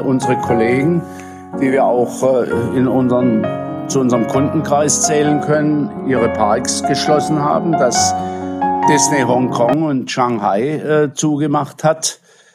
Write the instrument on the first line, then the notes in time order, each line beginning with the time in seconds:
grand piano
Already playing: C#2 F3 B3 C#4 A#4 A#5
0.23 G#4 G#5
0.43 F#2
0.49 F#4 C#5 F#5
1.53 F#3 A#3 C#4
2.50 F#2 A#4
2.76 F#3
3.00 C#4
3.21 F#3 C#5
3.44 C#3 D#5
3.68 D#3
3.90 F#3
4.13 C#3 C#5
4.34 F#2 D#5
4.59 G#3
4.82 B3
5.04 G#3 F5
5.25 F#3 F#5
5.49 G#3
5.72 G#3
5.96 F#3
6.13 F2 C#5
6.41 G#3
6.62 C#4
6.84 G#3 F5
7.06 F3 F#5
7.30 F#3
7.54 G#3
7.73 F3 F5
7.95 F#2 F#5
8.19 F#3
8.41 C#4
8.62 F#3 G#5
8.83 C#3 A#5
9.07 D#3
9.28 F#3
9.50 C#3
9.69 D#5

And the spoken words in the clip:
unsere Kollegen, die wir auch äh, in unseren, zu unserem Kundenkreis zählen können, ihre Parks geschlossen haben, dass Disney Hongkong und Shanghai äh, zugemacht hat.